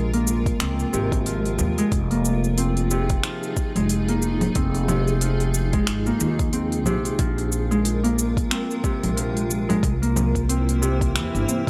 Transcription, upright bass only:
Already playing: A#1
0.60 C#2
0.94 G#1
1.60 D#2
1.92 F1
3.76 F1
4.56 F1
5.88 G#1
6.20 D#2
6.86 A#1
7.19 A#1
9.04 A#1
9.83 C2
11.15 E2
11.35 G1

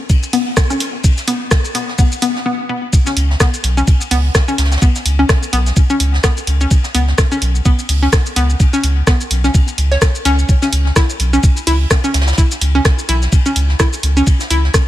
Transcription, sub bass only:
0.33 C#2
0.80 C#2
1.28 C#2
1.75 B1
2.22 C#2
3.17 C#2
3.64 B1
4.11 C#2
4.58 C#2
5.05 C#2
5.53 B1
6.00 C#2
6.47 C#2
6.95 C#2
7.42 B1
7.89 C#2
8.36 C#2
8.83 C#2
9.31 B1
9.78 C#2
10.25 C#2
10.72 C#2
11.20 B1
11.67 C#2
12.14 C#2
12.61 C#2
13.09 B1
13.56 C#2
14.03 C#2
14.50 C#2

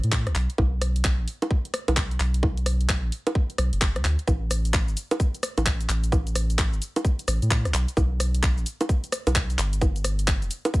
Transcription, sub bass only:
0.04 A2
0.27 C2
0.35 B1
0.58 B1
1.19 A1
1.88 B1
2.20 B1
3.04 A1
3.58 B1
3.73 F#1
3.96 D2
4.04 D2
4.28 A1
4.88 G1
5.57 A1
5.89 A1
6.73 G1
7.28 A1
7.42 A2
7.65 C2
7.74 B1
7.97 B1
8.57 A1
9.27 B1
9.58 G1
10.42 E1

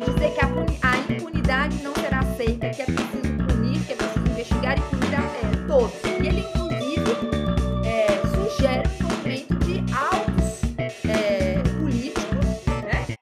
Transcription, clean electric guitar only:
Already playing: F#4
0.07 muted clean electric guitar stroke
0.17 F#4 A4 E5
0.32 muted clean electric guitar stroke
0.42 muted clean electric guitar stroke
0.58 F#4 A4 E5
0.68 muted clean electric guitar stroke
0.84 muted clean electric guitar stroke
0.93 muted clean electric guitar stroke
1.09 F#4 A4 D5
1.19 muted clean electric guitar stroke
1.35 muted clean electric guitar stroke
1.45 F#4 A4 D5
1.60 muted clean electric guitar stroke
1.70 muted clean electric guitar stroke
1.85 F#4 A4 D5
1.96 F#4 A4 E5
2.11 muted clean electric guitar stroke
2.21 F#4 A4 E5
2.37 muted clean electric guitar stroke
2.47 muted clean electric guitar stroke
2.61 F#4 A4 E5
2.72 muted clean electric guitar stroke
2.87 muted clean electric guitar stroke
2.98 muted clean electric guitar stroke
3.13 F#4 A4 D5
3.23 muted clean electric guitar stroke
3.38 muted clean electric guitar stroke
3.48 F#4 A4 D5
3.64 muted clean electric guitar stroke
3.74 muted clean electric guitar stroke
3.89 F#4 A4 D5
3.99 F#4 A4 E5
4.15 muted clean electric guitar stroke
4.25 F#4 A4 E5
4.41 muted clean electric guitar stroke
4.51 muted clean electric guitar stroke
4.66 F#4 A4 E5
4.77 muted clean electric guitar stroke
4.92 muted clean electric guitar stroke
5.01 muted clean electric guitar stroke
5.17 F#4 A4 D5
5.27 muted clean electric guitar stroke
5.43 muted clean electric guitar stroke
5.53 F#4 A4 D5
5.68 muted clean electric guitar stroke
5.78 muted clean electric guitar stroke
5.94 F#4 A4 D5
6.04 F#4 A4 E5
6.19 muted clean electric guitar stroke
6.29 F#4 A4 E5
6.44 muted clean electric guitar stroke
6.55 muted clean electric guitar stroke
6.70 F#4 A4 E5
6.81 muted clean electric guitar stroke
6.96 muted clean electric guitar stroke
7.07 muted clean electric guitar stroke
7.22 F#4 A4 D5
7.32 muted clean electric guitar stroke
7.47 muted clean electric guitar stroke
7.57 F#4 A4 D5
7.72 muted clean electric guitar stroke
7.82 muted clean electric guitar stroke
7.98 F#4 A4 D5
8.08 F#4 A4 E5
8.23 muted clean electric guitar stroke
8.33 F#4 A4 E5
8.49 muted clean electric guitar stroke
8.59 muted clean electric guitar stroke
8.75 F#4 A4 E5
8.85 muted clean electric guitar stroke
9.00 muted clean electric guitar stroke
9.10 muted clean electric guitar stroke
9.25 F#4 A4 D5
9.36 muted clean electric guitar stroke
9.51 muted clean electric guitar stroke
9.60 F#4 A4 D5
9.76 muted clean electric guitar stroke
9.86 muted clean electric guitar stroke
10.01 F#4 A4 D5
10.11 F#4 A4 E5
10.28 muted clean electric guitar stroke
10.37 F#4 A4 E5
10.53 muted clean electric guitar stroke
10.64 muted clean electric guitar stroke
10.79 F#4 A4 E5
10.89 muted clean electric guitar stroke
11.04 muted clean electric guitar stroke
11.14 muted clean electric guitar stroke
11.29 F#4 A4 D5
11.40 muted clean electric guitar stroke
11.55 muted clean electric guitar stroke
11.65 F#4 A4 D5
11.81 muted clean electric guitar stroke
11.91 muted clean electric guitar stroke
12.06 F#4 A4 D5
12.16 F#4 A4 E5
12.32 muted clean electric guitar stroke
12.42 F#4 A4 E5
12.58 muted clean electric guitar stroke
12.68 muted clean electric guitar stroke
12.83 F#4 A4 E5
12.94 muted clean electric guitar stroke
13.09 muted clean electric guitar stroke

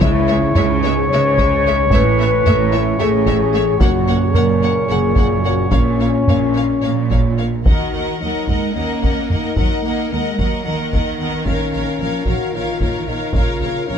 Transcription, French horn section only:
0.00 E4
0.82 G#4
1.08 C#5
1.92 B4
2.74 E4
3.00 G#4
3.79 F#4
4.32 A#4
4.88 G#4
5.42 F#4
5.69 C#4
7.66 F#4
8.20 D#4
8.72 C#4
9.30 D#4
10.12 A#3
10.64 A#3
11.19 B3
11.44 C#4
12.25 F#4
12.52 F4
13.06 D#4
13.35 F4
13.87 C#4

